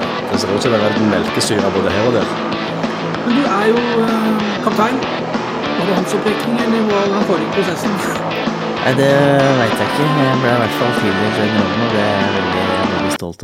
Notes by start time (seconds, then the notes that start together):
0.01 E1 E2 B2 E3, kick, open hi-hat
0.18 E1 E2 B2, kick
0.34 E1 E2 B2, snare, open hi-hat
0.49 E1 E2 B2
0.65 D2 D3 A3 D4, kick, open hi-hat
0.80 D2 D3 A3 D4, kick
0.96 D2 D3 A3, snare, open hi-hat
1.12 D3 A3
1.27 D2 D3 A3 D4, kick, open hi-hat
1.43 D2 D3 A3, kick
1.59 G#1 D3 A3, snare, open hi-hat
1.75 D3 A3
1.90 A1 A2 E3 A3, kick, crash
2.06 A1 A2 E3, kick
2.21 A1 A2 E3, snare, open hi-hat
2.36 A1 A2 E3
2.52 A1 A2 E3 A3, kick, open hi-hat
2.68 A1 A2 E3, kick
2.83 A1 A2 E3, snare, open hi-hat
2.99 A1 A2 E3
3.14 A1 A2 E3, kick, open hi-hat
3.30 A1 A2 E3 A3, kick
3.46 A1 A2 E3, snare, open hi-hat
3.61 A2 E3
3.76 A1 A2 E3 A3, kick, open hi-hat
3.93 A1 A2 E3, kick
4.07 A1 A2 E3, snare, open hi-hat
4.24 A2 E3
4.39 E1 E2 B2 E3, kick, crash
4.54 E1 E2 B2, kick
4.70 E1 E2 B2, snare, open hi-hat
4.86 E1 E2 B2
5.02 E1 E2 B2 E3, kick, open hi-hat
5.17 E1 E2 B2, kick
5.33 E1 E2 B2, snare, open hi-hat
5.48 E1 E2 B2
5.63 D2 D3 A3 D4, kick, open hi-hat
5.79 D2 D3 A3 D4, kick
5.96 D2 D3 A3, snare, open hi-hat
6.11 D3 A3
6.26 D2 D3 A3 D4, kick, open hi-hat
6.43 D2 D3 A3, kick
6.58 G#1 D3 A3, snare, open hi-hat
6.75 D3 A3
6.90 A1 A2 E3 A3, kick, crash
7.06 A1 A2 E3, kick
7.21 A1 A2 E3, snare, open hi-hat
7.37 A1 A2 E3
7.52 A1 A2 E3 A3, kick, open hi-hat
7.68 A1 A2 E3, kick
7.83 A1 A2 E3, snare, open hi-hat
7.99 A1 A2 E3
8.15 A1 A2 E3, kick, open hi-hat
8.31 A1 A2 E3 A3, kick
8.45 A1 A2 E3, snare, open hi-hat
8.62 A2 E3
8.76 A1 A2 E3 A3, kick, open hi-hat
8.92 A1 A2 E3, kick
9.08 A1 A2 E3, snare
9.24 A2 E3, floor tom
9.39 C2 C3 G3 C4, kick, crash
9.54 C2 C3 G3 C4, crash
9.69 C2 C3 G3 B3 C4, snare, crash
9.73 B4
9.84 G1 C3 G3 B3 C4 A4, kick, crash
9.90 B4
10.01 E2 C3 G3 C4 C5, kick, crash
10.17 G2 C3 G3 C4 C5, crash
10.32 C2 C3 G3 C4, snare, crash
10.48 C#2 C3 G3 C4 E4 E5, kick, crash
10.64 D2 D3 A3 D4 D5, kick, crash
10.80 D2 D3 A3 D4 F#4 F#5, crash
10.95 D2 D3 A3 D4, snare, crash
11.11 A1 D3 A3 D4, kick, crash
11.27 F#2 D3 A3 D4, kick, crash
11.42 A2 D3 A3 D4, crash
11.57 D2 D3 A3 D4, snare, crash
11.73 A1 D3 A3 D4, kick, crash
11.89 C#2 A2 E3 A3, kick, crash
12.04 C#2 A2 E3 A3, crash
12.21 C#2 A2 E3 A3 B3 B4, snare, crash
12.35 G#1 A2 E3 A3 B3 B4, kick, crash
12.50 E2 A2 E3 A3 C#4 C#5, kick, crash
12.67 G#2 A2 E3 A3 C#4 C#5, crash
12.83 C#2 A2 E3 A3 D4 D5, snare, crash
12.98 D2 D3 A3 D4, kick, crash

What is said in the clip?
det ser ut som det er helt melkesyre både her og der. Men du er jo eh, kaptein. Var det håndsopprekning, eller hvordan foregikk prosessen? Nei, det veit jeg ikke. Jeg ble i hvert fall tildelt den rollen, og det er jeg veldig både stolt